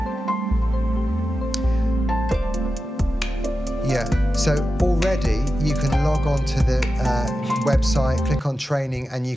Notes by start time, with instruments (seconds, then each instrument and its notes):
Already playing: ambient pad G3 A3 C4, synth keys A3 G4, guzheng A4 G5 C6, felt piano A5
0.06 synth keys C5
0.28 felt piano C6
0.51 808-style bass A1, synth keys A3
0.73 synth keys C5
0.97 synth keys G4
1.08 808-style bass E2
1.19 synth keys A3
1.36 808-style bass A1
1.41 synth keys C5
1.64 808-style bass A1, synth keys G4
1.86 synth keys A3
2.09 synth keys C5, felt piano A5
2.29 808-style bass D1, ambient pad D3 A3 F4, guzheng C5 F5, felt piano C5, synth keys D5, kick, closed hi-hat
2.34 guzheng D6
2.54 synth keys F4, closed hi-hat
2.77 closed hi-hat
2.99 808-style bass D1, kick, closed hi-hat
3.21 synth keys F4, finger snap, closed hi-hat
3.44 synth keys C4, felt piano D5, closed hi-hat
3.67 synth keys D5, closed hi-hat
3.89 felt piano F5, closed hi-hat
3.95 closed hi-hat
4.01 closed hi-hat
4.06 closed hi-hat
4.12 808-style bass G1, ambient pad G3 B3, synth keys B3, guzheng B4 G5, kick, closed hi-hat
4.34 synth keys D5, closed hi-hat
4.57 synth keys G4, closed hi-hat
4.80 808-style bass G1, synth keys B3, kick, closed hi-hat
5.02 synth keys D5, finger snap, closed hi-hat
5.25 808-style bass F1, synth keys G4, kick, closed hi-hat
5.47 synth keys B3, closed hi-hat
5.70 synth keys D5, closed hi-hat
5.76 closed hi-hat
5.81 closed hi-hat
5.87 guzheng A4, closed hi-hat
5.92 808-style bass A1, ambient pad C3 A3, synth keys C5, guzheng G5 C6, felt piano G5, kick, closed hi-hat
6.15 synth keys G4, closed hi-hat
6.37 closed hi-hat
6.60 808-style bass A1, kick, closed hi-hat
6.82 synth keys G4, finger snap, closed hi-hat
7.05 synth keys A3, felt piano A5, closed hi-hat
7.28 synth keys C5, closed hi-hat
7.50 felt piano C6, closed hi-hat
7.56 closed hi-hat
7.61 closed hi-hat
7.67 closed hi-hat
7.73 808-style bass A1, synth keys A3, kick, closed hi-hat
7.95 synth keys C5, closed hi-hat
8.07 808-style bass E2
8.18 synth keys G4, closed hi-hat
8.24 808-style bass A1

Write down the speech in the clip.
like what would it look like in terms of the actual vineyard one run? Yeah. So already you can log on to the uh, website, click on training, and you